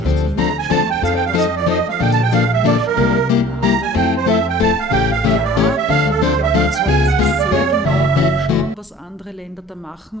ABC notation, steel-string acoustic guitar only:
X:1
M:3/4
L:1/8
Q:"Swing" 1/4=185
K:Dm
V:1 name="Steel-string acoustic guitar"
[D,F,CDA] z [D,F,CDA] z [D,F,CDA] z | [F,C_EA] z [F,CEA] z [F,CEA] z | [D,F,B,DA] z [D,F,B,DA] z [D,F,B,DA] z | [C,G,B,EG] z [C,G,B,EG] z [C,G,B,EG] z |
[F,A,CEA] z [F,A,CEA] z [F,A,CEA] z | [^C,E,A,^CG] z [C,E,A,CG] z [C,E,A,CG] z | [D,F,CDA] z [D,F,CDA] z [D,F,CDA] z | [^C,^G,=B,^E^G] z [C,G,B,EG] z [C,G,B,EG] z |
[K:F#m] [C,E,A,CF] z [C,E,A,CF] z [C,E,A,CF] z |]